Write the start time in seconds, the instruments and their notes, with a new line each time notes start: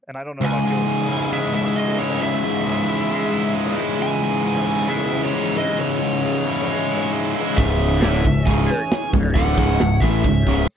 0.40 distorted electric guitar C#2, analog synth pad E3 C#4 G#4 E5
0.46 lead electric guitar G#5
0.64 distorted electric guitar G#2
0.86 distorted electric guitar G#2 C#3
1.09 distorted electric guitar C#3 E4
1.32 distorted electric guitar G#3, lead electric guitar E5
1.54 distorted electric guitar G#2 E4, lead electric guitar E5
1.76 distorted electric guitar C#3 G#3, lead electric guitar D#5
1.99 distorted electric guitar G#3 E4, lead electric guitar C#5
2.20 distorted electric guitar C#2, lead electric guitar E5
2.45 distorted electric guitar G#2
2.66 distorted electric guitar G#2 C#3
2.88 distorted electric guitar C#3 E4
3.10 distorted electric guitar G#3
3.32 distorted electric guitar G#2 E4
3.54 distorted electric guitar C#3 G#3
3.76 distorted electric guitar G#3 E4
3.99 distorted electric guitar C#2, lead electric guitar G#5
4.22 distorted electric guitar G#2
4.44 distorted electric guitar G#2 C#3
4.65 distorted electric guitar C#3 E4
4.89 distorted electric guitar G#3, lead electric guitar E5
5.12 distorted electric guitar G#2 E4
5.24 lead electric guitar C#5
5.34 distorted electric guitar C#3 G#3
5.58 distorted electric guitar G#3 E4, lead electric guitar D#5
5.80 distorted electric guitar C#2, lead electric guitar C#5
6.02 distorted electric guitar G#2
6.23 distorted electric guitar G#2 C#3
6.46 distorted electric guitar C#3 E4
6.70 distorted electric guitar G#3
6.91 distorted electric guitar G#2 E4
7.13 distorted electric guitar C#3 G#3
7.36 distorted electric guitar G#3 E4
7.57 picked electric bass C#1, distorted electric guitar C#2 G#2 C#3, analog synth pad E3 C#4 G#4 C#5, lead electric guitar E5, kick, crash
7.80 crash
8.02 picked electric bass D1, distorted electric guitar D2 A2 D3, snare, crash
8.25 picked electric bass C#1, distorted electric guitar C#2 G#2, kick, crash
8.46 picked electric bass C#1, distorted electric guitar C#2 G#2 C#3, lead electric guitar G#5, kick, crash
8.70 crash
8.91 snare, crash
9.13 picked electric bass C#1, distorted electric guitar C#2 G#2, kick, crash
9.34 picked electric bass D1, distorted electric guitar D2 A2 D3, lead electric guitar F#5, kick, crash
9.57 picked electric bass C#1, distorted electric guitar C#2 G#2 C#3, kick, crash
9.80 picked electric bass C#1, distorted electric guitar C#2 G#2, snare, crash
10.00 picked electric bass A1, distorted electric guitar A2 E3 A3, lead electric guitar E5, kick, crash
10.24 picked electric bass C#1, distorted electric guitar C#2 G#2, kick, crash
10.47 picked electric bass C#1, distorted electric guitar C#2 G#2 C#3, kick, crash